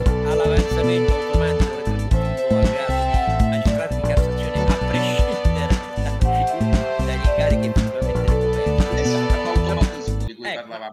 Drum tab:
HH |x-xx--oxxxxx-xxx|xxxx-xoxx-xx-xxx|x-xx-xoxxxxx-xox|xxxx--oxx-xx--xx|
CP |----x-------x---|----x-------x---|----x-------x---|----x-------x---|
SD |----o-------o---|----o----o--o---|----o----o--o---|----o----o--o---|
BD |o---o---o-o-o---|o---o---o-o-o---|o---o---o-o-o---|o---o---o-o-o---|

HH |xxxx-xoxx-xx-xxx|
CP |----x-------x---|
SD |----o----o--o---|
BD |o---o---o-o-o---|